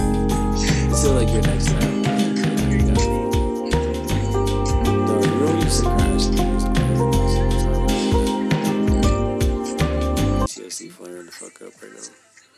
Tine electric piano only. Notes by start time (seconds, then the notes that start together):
Already playing: G#3 C4 D#4 G5
1.80 G#3 C4 D#4
1.85 G4
2.56 G#3 C4 D#4
2.60 G#4
2.92 A#3 D4
2.98 F4 G4
4.81 A#3 D4
4.87 F4 G4
5.95 G#3 C4
6.02 D#4 G4
7.87 G#3 C4 D#4
7.92 G4
8.63 G#3 C4 D#4
8.68 G4
8.99 A#3 D4
9.05 F4 G4